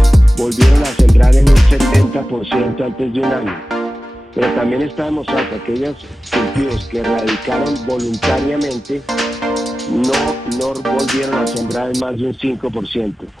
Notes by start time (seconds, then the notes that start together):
Already playing: G1
0.04 closed hi-hat, tambourine
0.13 kick, closed hi-hat, tambourine
0.28 closed hi-hat, tambourine
0.37 open hi-hat
0.52 closed hi-hat, tambourine
0.61 A#3 D4 G4, kick, clap, closed hi-hat, tambourine
0.75 closed hi-hat, tambourine
0.85 clap, open hi-hat
0.99 A#1, closed hi-hat, tambourine
1.09 kick, closed hi-hat, tambourine
1.23 G1, closed hi-hat, tambourine
1.33 open hi-hat
1.47 F1 A#3 D4 C5, closed hi-hat, tambourine
1.56 kick, clap, closed hi-hat, tambourine
1.71 closed hi-hat, tambourine
1.80 A#3 D4 C5, snare, open hi-hat
1.94 G2, snare, closed hi-hat, tambourine
2.19 tambourine
2.42 closed hi-hat, tambourine
2.51 A#3 D4 G4, clap
2.66 tambourine
2.90 closed hi-hat, tambourine
2.99 closed hi-hat, tambourine
3.13 closed hi-hat, tambourine
3.23 A#3 D4 G4
3.37 closed hi-hat, tambourine
3.47 clap, closed hi-hat, tambourine
3.61 closed hi-hat, tambourine
3.71 A#3 D4 F4
3.85 closed hi-hat, tambourine
3.95 closed hi-hat, tambourine
4.09 closed hi-hat, tambourine
4.33 closed hi-hat, tambourine
4.42 A#3 D4 G4, clap, closed hi-hat, tambourine
4.56 closed hi-hat, tambourine
4.80 closed hi-hat, tambourine
4.90 closed hi-hat, tambourine
5.04 closed hi-hat, tambourine
5.28 A#3 D4 G4, closed hi-hat, tambourine
5.37 clap, closed hi-hat, tambourine
5.52 closed hi-hat, tambourine
5.76 closed hi-hat, tambourine
5.85 closed hi-hat, tambourine
5.99 closed hi-hat, tambourine
6.23 closed hi-hat, tambourine
6.33 A#3 D4 G4, clap, closed hi-hat, tambourine
6.47 closed hi-hat, tambourine
6.71 closed hi-hat, tambourine
6.80 closed hi-hat, tambourine
6.95 closed hi-hat, tambourine
7.04 A#3 D4 G4
7.18 closed hi-hat, tambourine
7.28 clap, closed hi-hat, tambourine
7.42 closed hi-hat, tambourine
7.51 A#3 D4 F4
7.66 closed hi-hat, tambourine
7.76 closed hi-hat, tambourine
7.90 closed hi-hat, tambourine
8.14 closed hi-hat, tambourine
8.23 A#3 D4 G4, clap, closed hi-hat, tambourine
8.37 closed hi-hat, tambourine
8.61 closed hi-hat, tambourine
8.71 closed hi-hat, tambourine
8.85 closed hi-hat, tambourine
9.09 A#3 D4 C5, closed hi-hat, tambourine
9.18 clap, closed hi-hat, tambourine
9.33 closed hi-hat, tambourine
9.42 A#3 D4 C5
9.56 closed hi-hat, tambourine
9.66 closed hi-hat, tambourine
9.80 closed hi-hat, tambourine
10.04 closed hi-hat, tambourine
10.13 A#3 D4 G4, clap, closed hi-hat, tambourine
10.28 closed hi-hat, tambourine
10.52 closed hi-hat, tambourine
10.61 closed hi-hat, tambourine
10.75 closed hi-hat, tambourine
10.85 A#3 D4 G4
10.99 closed hi-hat, tambourine
11.09 clap, closed hi-hat, tambourine
11.23 closed hi-hat, tambourine
11.32 A#3 D4 F4
11.47 closed hi-hat, tambourine
11.56 closed hi-hat, tambourine
11.71 closed hi-hat, tambourine
11.94 closed hi-hat, tambourine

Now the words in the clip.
volvieron a sembrar en un 70% antes de un año. Pero también está demostrado que aquellos cultivos que erradicaron voluntariamente no, no volvieron a sembrar en más de un 5%.